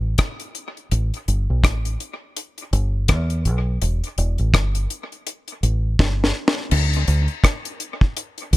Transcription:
Already playing: A1
0.18 kick, cross-stick, closed hi-hat
0.40 closed hi-hat
0.55 closed hi-hat
0.77 closed hi-hat
0.91 A1, closed hi-hat
1.14 closed hi-hat
1.28 G1, closed hi-hat
1.50 B1
1.64 A1, kick, cross-stick, closed hi-hat
1.85 closed hi-hat
2.00 closed hi-hat
2.37 closed hi-hat
2.58 closed hi-hat
2.73 G1, closed hi-hat
3.08 E2, kick, cross-stick, closed hi-hat
3.30 closed hi-hat
3.45 B1, closed hi-hat
3.82 E1, closed hi-hat
4.04 closed hi-hat
4.18 E1, closed hi-hat
4.38 A1, closed hi-hat
4.54 G1, kick, cross-stick, closed hi-hat
4.75 closed hi-hat
4.90 closed hi-hat
5.12 closed hi-hat
5.27 closed hi-hat
5.48 closed hi-hat
5.63 A1, closed hi-hat
5.99 G1, kick, snare
6.24 snare
6.48 snare
6.71 D2, crash
6.93 closed hi-hat
7.08 D2, closed hi-hat
7.28 closed hi-hat
7.44 kick, cross-stick, closed hi-hat
7.65 closed hi-hat
7.80 closed hi-hat
8.01 kick
8.17 closed hi-hat
8.38 closed hi-hat
8.53 C#2, closed hi-hat

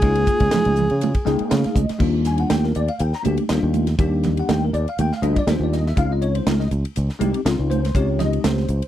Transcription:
Already playing: G#4
0.01 C#2 G#3 A#3 D#4 F4, kick, hi-hat pedal, ride, muted conga
0.15 ride
0.27 kick, hi-hat pedal, muted conga
0.40 C#2, kick, ride
0.51 muted fingered electric bass stroke, snare, hi-hat pedal, ride, high conga, low conga
0.65 C#2, ride
0.76 hi-hat pedal, low conga
0.90 C#3, ride
1.01 hi-hat pedal, ride, muted conga, high conga
1.14 kick, ride
1.25 C#2 G#3 A#3 D#4 G#4 G5, snare, hi-hat pedal
1.39 muted fingered electric bass stroke, ride
1.50 C#3 F5, snare, hi-hat pedal, ride, muted conga, high conga
1.64 muted fingered electric bass stroke, snare, ride
1.75 C#2 D#5, kick, hi-hat pedal, high conga
1.89 muted fingered electric bass stroke, snare, ride
1.98 D#2 G3 A#3 D4 F4, kick, crash, muted conga
2.25 G#5, snare, hi-hat pedal, ride
2.38 F#5, ride
2.50 D#2 G5, snare, hi-hat pedal, ride, high conga
2.64 A#4, snare
2.75 D#2 D5, hi-hat pedal, ride
2.88 F5, ride
2.99 D#2 G5, hi-hat pedal, ride, muted conga
3.13 A#5, snare
3.23 D2 G3 A#3 D4 G4, hi-hat pedal, ride, muted conga, high conga
3.37 ride
3.49 D#2 G3 A#3 D4 F4, snare, hi-hat pedal, ride
3.63 D#2
3.74 hi-hat pedal, ride, high conga
3.87 snare, ride
3.99 D#2 G3 A#3 D4 G4, kick, hi-hat pedal, ride
4.23 snare, hi-hat pedal, ride, low conga
4.37 F#5, ride
4.49 D#2 G5, snare, hi-hat pedal, ride, high conga
4.65 A#4
4.73 D#2 D5, hi-hat pedal, ride
4.88 F5, ride
4.98 D#2 G5, hi-hat pedal, ride, muted conga, high conga
5.12 F5, snare
5.22 D2 G3 A#3 D4 F4 D#5, hi-hat pedal, ride, muted conga
5.36 D5, kick, ride
5.47 D#2 G3 A#3 D4 F4 C5, snare, hi-hat pedal, ride, high conga
5.60 D#2 D5
5.73 D#5, snare, hi-hat pedal, ride
5.87 E5, snare
5.96 C#2 G#3 C4 D#4 F4 F5, kick, hi-hat pedal, ride, muted conga
6.12 D#5
6.22 C#5, hi-hat pedal, ride
6.35 C5, ride
6.47 C#2 A#4, snare, hi-hat pedal, ride, high conga
6.60 D#5, snare
6.71 C#2, hi-hat pedal, ride, muted conga
6.85 ride
6.96 C#2, hi-hat pedal, ride, muted conga
7.09 snare
7.19 C2 G#3 C4 D#4 G4, hi-hat pedal, ride, muted conga, high conga
7.34 ride
7.45 C#2 G#3 C4 D#4 F4, snare, hi-hat pedal, ride
7.59 C#2
7.70 C5, hi-hat pedal, ride, high conga
7.85 snare, ride
7.95 C#2 G#3 C4 D#4 G4 C#5, kick, hi-hat pedal, ride
8.19 D#5, snare, hi-hat pedal, ride, low conga
8.33 ride
8.44 C#2 C5, snare, hi-hat pedal, ride, high conga
8.57 snare
8.68 C#2, hi-hat pedal, ride, muted conga
8.82 ride

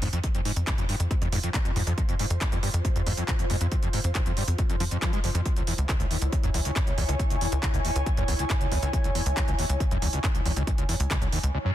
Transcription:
Already playing: F4 C5
0.02 F2 G#2, open hi-hat
0.13 F2, closed hi-hat
0.24 F2, kick, closed hi-hat
0.35 F2, closed hi-hat
0.45 G#2, open hi-hat
0.56 F2, closed hi-hat
0.67 F1, kick, clap, closed hi-hat
0.78 F2, closed hi-hat
0.89 G2, open hi-hat
1.00 F2, closed hi-hat
1.11 F2, kick, closed hi-hat
1.22 F2, closed hi-hat
1.32 F2 G#2, open hi-hat
1.43 F2, closed hi-hat
1.54 A#2, kick, clap, closed hi-hat
1.65 F2, closed hi-hat
1.76 F2 G#2, open hi-hat
1.87 F2, closed hi-hat
1.98 F2, kick, closed hi-hat
2.09 F2, closed hi-hat
2.19 G#2, open hi-hat
2.30 F2, closed hi-hat
2.41 F1, kick, clap, closed hi-hat
2.52 F2, closed hi-hat
2.63 G2, open hi-hat
2.74 F2, closed hi-hat
2.85 F2, kick, closed hi-hat
2.96 F2, closed hi-hat
3.06 F2 G#2, open hi-hat
3.17 F2, closed hi-hat
3.28 A#2, kick, clap, closed hi-hat
3.39 F2, closed hi-hat
3.50 F2 G#2, open hi-hat
3.61 F2, closed hi-hat
3.72 F2, kick, closed hi-hat
3.83 F2, closed hi-hat
3.93 G#2, open hi-hat
4.04 F2, closed hi-hat
4.15 F1, kick, clap, closed hi-hat
4.26 F2, closed hi-hat
4.37 G2, open hi-hat
4.48 F2, closed hi-hat
4.58 F2, kick, closed hi-hat
4.70 F2, closed hi-hat
4.80 F2 F3, open hi-hat
4.91 F2, closed hi-hat
5.02 F3, kick, clap, closed hi-hat
5.13 G#3, closed hi-hat
5.24 F1 F2, open hi-hat
5.35 F2, closed hi-hat
5.46 C#2 E4, kick, closed hi-hat
5.56 C#2, closed hi-hat
5.67 E2, open hi-hat
5.78 C#2, closed hi-hat
5.89 C#2, kick, clap, closed hi-hat
5.94 C#5
6.00 C#2, closed hi-hat
6.11 D#2, open hi-hat
6.17 G#5
6.22 C#2, closed hi-hat
6.33 C#2, kick, closed hi-hat
6.43 C#2 F#2, closed hi-hat
6.54 C#2 E2, open hi-hat
6.65 C#2, closed hi-hat
6.76 F#2, kick, clap, closed hi-hat
6.87 C#2, closed hi-hat
6.98 C#2 E2, open hi-hat
7.08 C#2, closed hi-hat
7.19 C#2, kick, closed hi-hat
7.30 C#2, closed hi-hat
7.41 E2, open hi-hat
7.52 C#2, closed hi-hat
7.63 C#2, kick, clap, closed hi-hat
7.74 C#2, closed hi-hat
7.85 D#2, open hi-hat
7.96 C#2, closed hi-hat
8.06 C#2, kick, closed hi-hat
8.17 C#2 F#2, closed hi-hat
8.28 C#2 E2, open hi-hat
8.39 C#2, closed hi-hat
8.50 F#2, kick, clap, closed hi-hat
8.61 C#2, closed hi-hat
8.71 C#2 E2, open hi-hat
8.82 C#2, closed hi-hat
8.93 C#2, kick, closed hi-hat
9.04 C#2, closed hi-hat
9.15 E2, open hi-hat
9.26 C#2, closed hi-hat
9.37 C#2, kick, clap, closed hi-hat
9.48 C#2, closed hi-hat
9.59 D#2, open hi-hat
9.69 C#2, closed hi-hat
9.80 C#2, kick, closed hi-hat
9.91 C#2 F#2, closed hi-hat
10.02 C#2 E2, open hi-hat
10.13 C#2, closed hi-hat
10.24 F#2, kick, clap, closed hi-hat
10.35 C#2, closed hi-hat
10.45 C#2 E2, open hi-hat
10.56 C#2, closed hi-hat
10.67 C#2, kick, closed hi-hat
10.78 C#2, closed hi-hat
10.89 E2, open hi-hat
11.00 C#2, closed hi-hat
11.11 C#2, kick, clap, closed hi-hat
11.22 C#2, closed hi-hat
11.32 D#2, open hi-hat
11.43 C#2, closed hi-hat
11.54 C#2, reverse cymbal
11.65 F#2

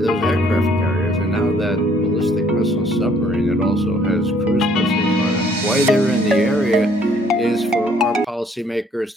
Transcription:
Already playing: G#3 B3 D#4 G#4 B4
0.08 F4 G#4
0.22 F#2 F#3 A#3 D#4 F#4 A#4
0.37 D#4
0.51 F#2 A#3 D#4 F#4
1.35 G#3 B3 D#4 G#4 B4
1.78 B3 D#4 G#4
2.20 B3 D#4 G#4
2.49 F3 A#3 C#4 F4 A#4
2.91 A#3 C#4 F4
3.34 A#3 C#4 F4
3.62 G#3 B3 D#4 B4
4.04 G#3 B3 D#4
4.47 G#3 B3 D#4
4.61 F4 G#4
4.75 F#3 A#3 D#4 F#4 A#4, reverse cymbal
4.90 D#4
5.03 F#3 A#3 D#4
5.88 G#3 B3 D#4 D#5
6.31 G#3 B3 D#4 C#5
6.73 G#3 B3 D#4 D#5
7.02 A#3 C#4 F4
7.30 F5
7.44 A#3 C#4 F4
7.73 F5
7.87 A#3 C#4 F4
8.01 G#5
8.15 B3 D#4 G#4 F#5

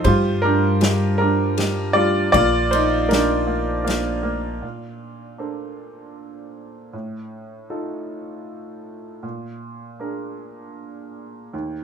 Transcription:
0.04 G2 G3 F4 C5, kick, ride
0.42 G3 D4 A#4
0.81 G3, snare, ride
1.18 G3 D4 A#4
1.58 G3, snare, ride
1.93 G3 F4 D5
2.32 A#1 A#3 F4 D5, kick, ride
2.71 A#3 D#4 C5, ride
3.09 A#3 D4 A#4, snare, ride
3.47 A#3
3.85 A#3, ride
3.89 snare
4.23 A#3
4.62 A#2
5.38 D4 A4 A#4 C5
6.93 A2
7.70 D#4 F4 A4
9.23 A#2
10.00 D4 G#4 A#4
11.53 D#2

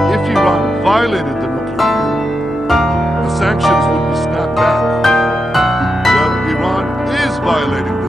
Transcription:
Already playing: G1 G2 B4 E5 G5 B5
0.08 D3
0.35 A3 D5 G5 B5 D6
0.61 B3
0.86 E4
1.12 B3
1.35 E4
1.58 B3
1.79 A3 E5 A5 C6 E6
1.99 D3
2.24 A3
2.49 D3
2.70 D#1 D#2 F5 A#5 D6 F6
2.94 A#2
3.17 A#3
3.42 A#2
3.63 D#4 D5 G5 A#5 D6
3.88 A#3
4.12 D#4
4.36 A#3
4.57 A#2 D#5 A5 C6 D#6
4.81 A#3
5.04 A#2 G5 C6 D#6 G6
5.29 A#3
5.54 B1 F#5 C6 E6 F#6
5.80 F#2
6.05 A3 B5 E6 F#6 B6
6.32 B3
6.55 D4
6.78 B3
6.98 D4
7.19 B3
7.42 A3 A5 B5
7.48 D6 F#6
7.66 F#2
7.88 A3

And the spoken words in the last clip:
if Iran violated the nuclear deal, the sanctions would be snapped back. Well, Iran is violating the